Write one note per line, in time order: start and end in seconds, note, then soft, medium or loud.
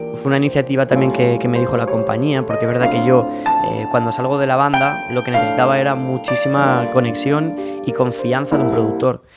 0.00 0.89 E2 soft
0.00 0.90 A#2 soft
0.00 0.92 D4 soft
0.00 0.94 G4 medium
0.00 0.71 A#4 soft
0.00 0.93 G5 loud
0.45 1.11 C5 soft
0.90 2.80 A2 medium
0.90 2.81 G3 soft
0.90 2.82 A3 soft
0.90 2.82 C#4 soft
0.95 2.83 F4 medium
1.55 1.88 C5 medium
1.87 2.62 G4 soft
1.87 2.52 C#5 medium
2.35 3.01 A4 soft
2.50 2.82 D#5 medium
2.81 6.60 D2 soft
2.81 5.32 A2 soft
2.81 6.61 C4 soft
2.81 3.47 F5 medium
2.85 6.62 F4 medium
3.46 4.36 A5 medium
4.74 5.37 G5 loud
5.33 6.60 A2 soft
5.33 6.61 A3 soft
5.33 6.62 D4 soft
5.33 6.32 F5 loud
6.28 8.14 D5 medium
6.57 8.48 G2 soft
6.57 8.50 D3 soft
6.64 8.50 A#3 soft
6.64 8.54 F4 medium
7.58 8.15 G4 soft
7.88 8.36 A#4 soft
8.19 8.68 C5 soft
8.51 9.06 C2 medium
8.51 9.06 C3 medium
8.51 9.06 A#3 soft
8.51 9.06 E4 medium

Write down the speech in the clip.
Fue una iniciativa también que, me dijo la compañía, porque es verdad que yo, eh, cuando salgo de la banda, lo que necesitaba era muchísima conexión y confianza de un productor.